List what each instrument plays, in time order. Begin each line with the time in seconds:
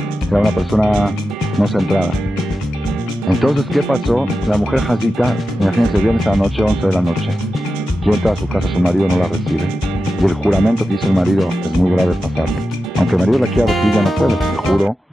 Already playing: fingered electric bass D3, clean electric guitar D#3 G#3
0.00 clean electric guitar F3 C4 G4
0.11 shekere
0.21 fingered electric bass F2, clean electric guitar D#3, kick, closed hi-hat, shekere
0.34 clean electric guitar G#3 C4 G4, kick
0.44 clean electric guitar D#3 F3 G#3 C4 G4, snare, closed hi-hat, high conga, claves, shekere
0.57 kick, snare, shekere
0.69 fingered electric bass C2, clean electric guitar D3, closed hi-hat, shekere
0.83 clean electric guitar G#3 C4 G4, high conga, claves
0.93 clean electric guitar D#3 G#3 C4 G4, kick, closed hi-hat, high conga, low conga, shekere
1.06 fingered electric bass G#2, snare, closed hi-hat, shekere
1.18 clean electric guitar D3, closed hi-hat, claves, shekere
1.30 clean electric guitar G#3 C4 G4, closed hi-hat, high conga
1.41 fingered electric bass G#2, clean electric guitar D#3 G#3 C4 G4, snare, closed hi-hat, claves, shekere
1.53 snare, closed hi-hat, low conga, shekere
1.64 clean electric guitar C3, snare, closed hi-hat, high conga, shekere
1.78 fingered electric bass D3, clean electric guitar G#3 C4 G4, snare
1.88 clean electric guitar D#3 F3 G#3 C4 G4, closed hi-hat, low conga, claves, shekere
2.01 closed hi-hat, high conga, shekere
2.12 fingered electric bass G2, clean electric guitar D3 F3 A#3 D4, muted clean electric guitar stroke, kick, closed hi-hat, shekere
2.26 clean electric guitar A#3 D4, kick
2.37 clean electric guitar F3 A#3 D4 G4, snare, closed hi-hat, high conga, claves, shekere
2.49 kick, snare, closed hi-hat, shekere
2.61 fingered electric bass D2, clean electric guitar D3, closed hi-hat, shekere
2.73 clean electric guitar A#3 D4 G4, claves
2.84 clean electric guitar D#3 F3 A#3 D4 G4, kick, closed hi-hat, high conga, low conga, shekere
2.98 fingered electric bass A#2, shekere
3.08 clean electric guitar D3, closed hi-hat, claves, shekere
3.22 clean electric guitar A#3 D4 G4, closed hi-hat, high conga
3.32 fingered electric bass A#2, clean electric guitar F3 A#3 D4 G4, snare, closed hi-hat, claves, shekere
3.47 snare, closed hi-hat, low conga, shekere
3.56 clean electric guitar D3, closed hi-hat, high conga, shekere
3.70 fingered electric bass F3, clean electric guitar A#3 D4 G4, snare, closed hi-hat
3.81 clean electric guitar F3 A#3 D4 G4, closed hi-hat, low conga, claves, shekere
3.94 high conga, shekere
4.04 fingered electric bass G2, clean electric guitar D3, kick, closed hi-hat, shekere
4.17 clean electric guitar A#3 D4 G4
4.28 clean electric guitar F3 A#3 D4 G4, snare, closed hi-hat, high conga, claves, shekere
4.42 kick, snare, shekere
4.53 fingered electric bass D2, clean electric guitar D3, snare, closed hi-hat, shekere
4.66 clean electric guitar A#3 D4 G4, high conga, claves
4.76 clean electric guitar D#3 F3 D4 G4, muted clean electric guitar stroke, kick, open hi-hat, high conga, low conga, shekere
4.88 fingered electric bass A#2, closed hi-hat, shekere
5.00 clean electric guitar D3, closed hi-hat, high conga, claves, shekere
5.14 clean electric guitar A#3 D4 G4, closed hi-hat
5.23 fingered electric bass A#2, clean electric guitar F3 A#3 D4 G4, snare, closed hi-hat, claves, shekere
5.37 snare, closed hi-hat, shekere
5.48 clean electric guitar D3, closed hi-hat, low conga, shekere
5.60 fingered electric bass F3, clean electric guitar A#3 D4 G4, snare, low conga
5.72 clean electric guitar F3 A#3 D4 G4, open hi-hat, low conga, claves, shekere
5.84 kick, closed hi-hat, low conga, shekere
5.95 fingered electric bass F2, clean electric guitar D#3 G#3 C4 G4, kick, closed hi-hat, shekere
6.08 clean electric guitar G#3 C4 G4, kick, high conga
6.19 clean electric guitar D#3 F3 G#3 C4 G4, snare, closed hi-hat, high conga, claves, shekere
6.33 kick, snare, closed hi-hat, shekere
6.44 fingered electric bass C2, clean electric guitar D3, closed hi-hat, shekere
6.57 clean electric guitar C4 G4, muted clean electric guitar stroke, high conga, claves
6.68 clean electric guitar D#3 G#3 C4 G4, kick, closed hi-hat, high conga, low conga, shekere
6.80 fingered electric bass G#2, shekere
6.91 clean electric guitar D3, closed hi-hat, claves, shekere
7.05 clean electric guitar G#3 C4 G4, snare, closed hi-hat, high conga
7.16 fingered electric bass G#2, clean electric guitar D#3 G#3 C4 G4, snare, closed hi-hat, claves, shekere
7.29 snare, closed hi-hat, shekere
7.39 clean electric guitar C3, closed hi-hat, high conga, shekere
7.53 fingered electric bass D3, clean electric guitar G#3 C4 G4, snare, closed hi-hat
7.64 clean electric guitar D#3 F3 G#3 C4 G4, closed hi-hat, low conga, claves, shekere
7.75 high conga, shekere
7.87 fingered electric bass F2, clean electric guitar D#3, kick, closed hi-hat, shekere
8.02 clean electric guitar G#3 C4 G4, kick
8.12 clean electric guitar D#3 F3 G#3 C4 G4, snare, closed hi-hat, high conga, claves, shekere
8.25 kick, snare, shekere
8.36 fingered electric bass C2, clean electric guitar D3, closed hi-hat, shekere
8.50 clean electric guitar C4, muted clean electric guitar stroke, high conga, claves
8.54 clean electric guitar G#3
8.61 clean electric guitar D#3, kick, closed hi-hat, high conga, low conga, shekere
8.65 clean electric guitar G#3 C4 G4
8.74 fingered electric bass G#2, closed hi-hat, shekere
8.86 clean electric guitar D3, closed hi-hat, claves, shekere
8.98 clean electric guitar G#3 C4 G4, closed hi-hat, high conga
9.10 fingered electric bass G#2, clean electric guitar D#3 G#3 C4 G4, snare, closed hi-hat, claves, shekere
9.22 snare, closed hi-hat, low conga, shekere
9.33 clean electric guitar C3, closed hi-hat, high conga, shekere
9.46 fingered electric bass D3, clean electric guitar G#3 G4, snare
9.58 clean electric guitar D#3 G#3 C4 G4, snare, closed hi-hat, low conga, claves, shekere
9.69 closed hi-hat, high conga, shekere
9.81 fingered electric bass G2, clean electric guitar D3 F3 A#3 D4 G4, kick, snare, closed hi-hat, shekere
9.94 clean electric guitar A#3 D4 G4, kick, high conga
10.05 clean electric guitar F3 A#3 D4 G4, snare, closed hi-hat, high conga, claves, shekere
10.18 kick, snare, closed hi-hat, shekere
10.28 fingered electric bass D2, clean electric guitar D3, closed hi-hat, shekere
10.42 clean electric guitar A#3 D4 G4, claves
10.52 clean electric guitar D#3 F3 A#3 D4 G4, kick, closed hi-hat, high conga, low conga, shekere
10.66 fingered electric bass A#2, shekere
10.77 clean electric guitar D3, closed hi-hat, claves, shekere
10.90 clean electric guitar A#3 D4 G4, closed hi-hat, high conga
11.01 fingered electric bass A#2, clean electric guitar F3 A#3 D4 G4, snare, closed hi-hat, claves, shekere
11.15 snare, closed hi-hat, shekere
11.25 clean electric guitar D3, closed hi-hat, high conga, shekere
11.38 fingered electric bass F3, clean electric guitar A#3 D4 G4, snare, closed hi-hat
11.50 clean electric guitar F3 A#3 D4 G4, closed hi-hat, low conga, claves, shekere
11.63 shekere
11.74 fingered electric bass G2, clean electric guitar D3, kick, closed hi-hat, shekere
11.86 clean electric guitar A#3 D4 G4, high conga
11.98 clean electric guitar F3 A#3 G4, muted clean electric guitar stroke, snare, closed hi-hat, high conga, claves, shekere
12.10 kick, snare, shekere
12.22 fingered electric bass D2, clean electric guitar D3, closed hi-hat, shekere
12.35 clean electric guitar A#3 D4 G4, high conga, claves
12.47 clean electric guitar D#3 A#3 D4 G4, kick, open hi-hat, high conga, low conga, shekere
12.60 fingered electric bass A#2, closed hi-hat, shekere
12.71 clean electric guitar D3, closed hi-hat, claves, shekere
12.84 clean electric guitar A#3 D4 G4, closed hi-hat, high conga
12.95 fingered electric bass A#2, clean electric guitar F3 A#3 D4 G4, snare, closed hi-hat, claves, shekere
13.07 snare, closed hi-hat, shekere
13.19 clean electric guitar D3, closed hi-hat, high conga, shekere
13.32 fingered electric bass G2, clean electric guitar A#3 D4, muted clean electric guitar stroke, snare
13.42 clean electric guitar F3 A#3 D4, open hi-hat, low conga, claves, shekere
13.46 clean electric guitar G4
13.55 kick, closed hi-hat, high conga, shekere
13.66 fingered electric bass F2, clean electric guitar D#3 G#3 C4 G4, trombone C4, tenor saxophone F4, kick, closed hi-hat, shekere
13.80 clean electric guitar G#3 C4 G4, closed hi-hat, shekere
13.92 clean electric guitar D#3 F3 G#3 C4 G4, closed hi-hat, claves, shekere
14.03 trombone A#3, tenor saxophone D#4, muted fingered electric bass stroke, snare, shekere
14.16 fingered electric bass F2, clean electric guitar D3, closed hi-hat, shekere
14.28 clean electric guitar C4 G4, muted clean electric guitar stroke, snare, closed hi-hat, claves, shekere
14.39 fingered electric bass F2, clean electric guitar D#3 G#3 C4 G4, trombone A#3, tenor saxophone D#4, kick, open hi-hat, shekere
14.53 snare, shekere
14.63 fingered electric bass D#2, clean electric guitar D3, trombone G#3, tenor saxophone C4, closed hi-hat, claves, shekere
14.78 clean electric guitar C4, snare, closed hi-hat, shekere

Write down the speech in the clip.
era una persona no centrada. Entonces, ¿qué pasó? La mujer Jazita, imagínense, viene esa noche, 11 de la noche, quien entra a su casa, su marido no la recibe, y el juramento que hizo el marido es muy grave pasarlo. Aunque el marido la quiera recibir, ya no puede, porque juró